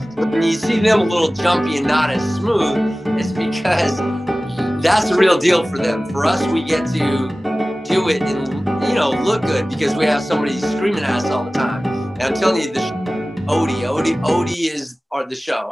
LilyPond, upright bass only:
\new Staff \with { instrumentName = "Upright bass" } { \clef bass \time 4/4 \key g \major \tempo 4 = 198 d,2 a,,8 fis,8 a,,4 | g,,2 d,8 b,,8 g,,4 | d,2 a,,8 fis,8 d,4 | g,,2 d,8 b,,8 g,,4 |
d,2 a,,8 fis,8 d,4 | g,,2 d,8 b,,8 g,,4 | d,2 a,,8 fis,8 d,4 | g,,2 d,8 b,,8 g,,4 |
d,2 a,,8 fis,8 d,4 | g,,2 d,8 b,,8 g,,4 | d,2 a,,8 fis,8 a,,4 | g,,2 d,8 b,,8 g,,4 | }